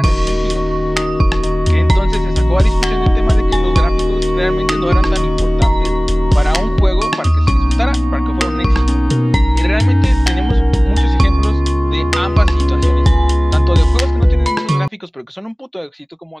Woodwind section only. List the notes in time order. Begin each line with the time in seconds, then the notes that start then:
0.04 D#3 A#3 C#4 F#4
7.48 B3 D#4
9.34 C#4
11.20 C#3 G#3 B3 F4